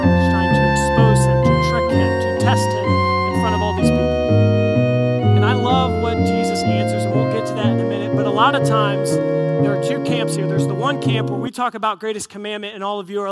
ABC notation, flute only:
X:1
M:4/4
L:1/8
Q:1/4=63
K:Bbm
V:1 name="Flute"
c6- c z | =B _B =B A =A _B c e | d6- d z |]